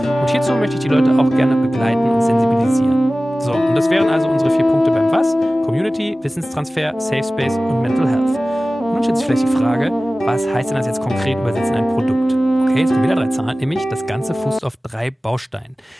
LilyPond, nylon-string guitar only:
\new Staff \with { instrumentName = "Nylon-string guitar" } { \time 4/4 \key g \dorian \tempo 4 = 66 c8 <d' e' g'>8 d'8 e'8 g4 d'4 | f8 <c' e' a'>8 c'8 e'8 c'4 c'4 | <g, g'>8 <bes d' g'>8 bes4 <d' g'>4 g'4 | <g, g'>8 <c' e' g'>8 c'4 <c' e' g'>4 g'4 | }